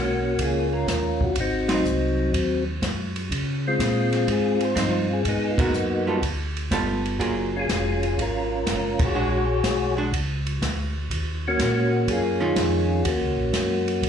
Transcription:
Already playing: B1 A#3 C#4 F#4
0.39 C#2 C#4 F4 G#4, kick, ride
0.73 A#4
0.88 D#2 A#4, kick, snare, hi-hat pedal, ride
1.21 F#4, kick
1.36 G#1, kick, ride
1.40 C4 D#4 F#4
1.68 F#3 C4 D#4, snare, ride
1.73 F#3 C4 D#4
1.84 C2, hi-hat pedal
2.33 D#2, kick, ride
2.82 F#2, kick, snare, hi-hat pedal, ride
3.16 ride
3.31 C#3, kick, ride
3.67 G#3 C4 F4
3.79 A#2, kick, snare, hi-hat pedal, ride
4.12 snare, ride
4.28 G#2 C4 F4 G#4, kick, ride
4.61 ride
4.65 C5
4.75 G2 F3 C4 D#4, kick, snare, hi-hat pedal, ride
4.80 C5
5.13 G#4
5.25 G#2 D#4, kick, ride
5.29 B3 G#4
5.51 F4
5.58 G#3 A#3 B3 F#4 A#4, kick, ride
5.72 F#2, hi-hat pedal
6.07 G3 B3 F4 A4
6.22 D2, kick, ride
6.57 ride
6.71 G1 G3 B3 F4 A4, kick, snare, hi-hat pedal, ride
7.06 ride
7.19 F#1 F#3 A#3 F4 G#4, kick, ride
7.56 C#4 F4 G#4
7.68 F1, kick, snare, hi-hat pedal, ride
8.03 ride
8.18 G#1 C#4 F4, kick, ride
8.22 A#4
8.66 F#1 A#4, kick, snare, hi-hat pedal, ride
8.99 F#1, kick, ride
9.04 F#4 G#4 C#5
9.15 A#1 G#3 D4 F#4
9.64 B1, kick, snare, hi-hat pedal, ride
9.97 G#3 D4 F#4
10.13 C#2, kick, ride
10.47 ride
10.62 D2, kick, snare, hi-hat pedal, ride
11.10 D#2, kick, ride
11.48 A#3 C#4 F#4
11.59 A#2, kick, snare, hi-hat pedal, ride
12.08 F#2 G#4, kick, ride
12.13 C#4 F4
12.41 D#3 C#4 F4
12.56 F2, kick, snare, hi-hat pedal, ride
13.04 D#2 A#3 C#4 F#4, kick, ride
13.21 C#2
13.36 A#1
13.53 F#2, kick, snare, hi-hat pedal, ride
13.88 ride
14.02 F2, kick, ride

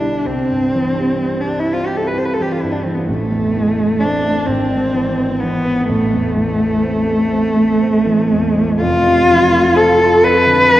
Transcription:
Already playing: B1 B2 D3 D4
0.00 G3
0.26 C2 C4
0.50 G2
0.74 E3
0.98 G3
1.22 C4
1.41 D4
1.46 G3
1.59 E4
1.70 C4 F4
1.86 G4
1.93 G3 A4
2.07 B4
2.17 C4 C5
2.25 B4
2.34 A4
2.40 E3 G4
2.52 F4
2.62 G2 E4
2.72 D4
2.84 E3 C4
2.94 B3
3.08 A1 A3
3.32 E2
3.57 E3
3.79 A3
3.99 C4 D4
4.25 A3
4.46 G#1 C4
4.72 G#2
4.94 E3
5.19 B3
5.40 E3 B3
5.65 B3
5.87 A1 A3
6.12 E2
6.37 E3
6.59 A3
6.83 C4
7.07 A3
7.31 C4
7.55 A3
7.81 C4
8.06 E3
8.31 E2
8.57 E3
8.80 F1 F2 F4
9.07 C3
9.29 F3
9.52 A3
9.76 C4 A4
9.99 F4
10.23 F2 B4
10.46 D3
10.70 F3

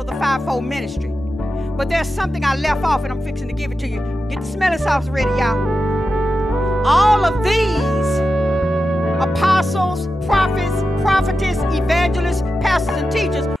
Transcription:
Already playing: A1 A#3 D4 G4 A4 C#5 D5
0.10 D2 A3 D4 E4 F#4
0.14 C#5
0.96 C#2
1.38 F#1 A3 D4 E4 F#4
1.43 D5
2.23 D2
2.64 G1 A#3 D4 G4 A4
2.69 C#5
2.75 D5
3.51 A1
3.91 A#3 D4 G4 A4
3.97 D5
4.36 C#2
4.79 D2 D5
5.19 G1 D3 G3 A3 B3 D4 F#4 G4 B4
5.24 B4
5.66 A4
6.06 F#1
6.10 A4
6.48 G1 A3 D4 F#4 G4 A4
6.53 B4
6.94 B4
7.35 A1
7.39 A4
7.75 D2 C#3 D3 F#3 A3 E4 F#4
7.79 C#5
8.62 E2
9.02 D3 A3 E4
9.06 F#4 A4
9.13 B4
9.46 F#2
9.90 D2
10.29 G1 D3 G3 A3 B3 D4 F#4 G4
10.34 A#4
10.41 B4
11.19 F#1
11.58 B1 A3 D4 F#4 G4
11.62 C#5
12.03 A5
12.25 F#5
12.45 A1 E5
12.67 D5
12.87 D2 F#3 A3 D4 E4 F#4 A4
12.91 C#5

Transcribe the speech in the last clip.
of the fivefold ministry. But there's something I left off, and I'm fixing to give it to you. Get the smelling sauce ready, y'all. All of these apostles, prophets, prophetess, evangelists, pastors, and teachers